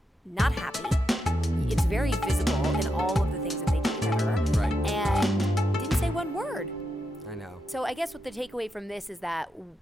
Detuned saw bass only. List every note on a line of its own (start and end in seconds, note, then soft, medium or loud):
0.39 0.49 A1 loud
1.26 1.62 E2 loud
1.60 2.11 A1 loud
2.29 2.97 D2 medium
3.16 3.25 D2 loud
4.01 4.37 A2 loud
4.36 4.87 D2 loud
5.05 5.73 G2 loud
5.91 6.07 A1 loud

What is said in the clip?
not happy. It's very visible in all of the things that they do together. Right. And didn't say one word. I know. So I guess what the takeaway from this is that